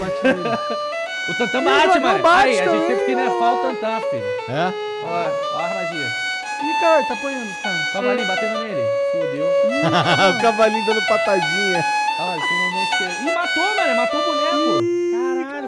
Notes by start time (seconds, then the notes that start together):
0.03 C#5
0.39 D5
0.92 E5
1.08 F#5
1.59 E5
2.11 D5
2.44 G#4 C#5
2.99 B4
3.17 A#4
3.70 G#4
3.85 A4
4.03 C#5
4.20 B4
4.39 A4
4.56 G#4
5.07 A4
5.25 C#5
5.43 D5
5.59 E5
5.94 F#5
6.45 G#5
6.61 A5
7.12 G#5
7.64 F#5
8.01 B3
8.20 F#5
8.37 E5
8.54 D5
8.70 C#5
9.21 B4
9.38 C#5
9.71 E5
9.88 D5
10.06 F#5
10.39 G#5
10.74 A5
10.91 F#5
11.08 E5
11.25 G#5
11.42 F#5
11.75 G#5
12.07 A5
12.40 B5
12.73 A5
12.92 F#5
13.09 G#5
13.27 E5
13.43 F#5
13.78 E5
14.12 D5